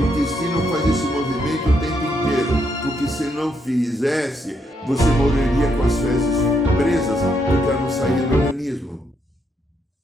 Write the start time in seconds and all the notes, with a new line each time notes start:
Already playing: A#4
0.00 F#1 F#2 F#3 A#3 F#4 C#5 C#6, taiko
0.56 F#1 F#2 C#3
0.84 F#1 F#2 A#3, taiko
1.40 F#1 F#2 C#3 C6
1.66 D2 F3 A3 D4 F4 F5 D6, taiko
2.22 D2 D3
2.50 D2 A3 F6, taiko
3.06 D2 D3
4.71 A3 A4
4.99 A#1 A#2 A#3 F4 A#4 D5, concert bass drum, taiko, crash, impact
5.54 A#1 A#2 F3 A#3 D4 F4
5.81 A#1 A#2 D4 F4 D5, taiko
6.38 A#1 A#2 F3 A#3 D4 F4
6.64 F#1 F#2 C#4 F#4 A#4 C#5 F#5, taiko
7.20 F#1 F#2 F#3 A#3 C#4 F#4
7.48 F#1 F#2 F#4 A#4, taiko
8.03 F#1 F#2 F#3 A#3 C4 C#4 F#4 C5
8.31 D2 D3 D4 F4 A4 D5 F5, taiko